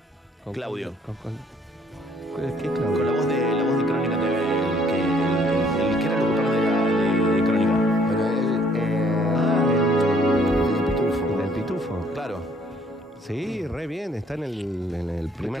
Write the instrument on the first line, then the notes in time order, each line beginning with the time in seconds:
ambient pad
1.58 E3
1.79 C#4
1.99 G#4
2.12 B3
3.18 C#5
5.29 A3
5.67 A4
8.62 E3
8.73 B3
8.85 C#4
8.97 G#4
9.11 C#5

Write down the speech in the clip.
con- Claudio. con- con- ¿Qué Claudio? Con la voz de la voz de Crónica TV, el que, el, el- el que era locutor de, la, de, de Crónica. Bueno, él. eh, Ah, el, el, El de Pitufo, El ¿cómo del? Pitufo. Claro. Sí, re bien. Está en el, en el primer.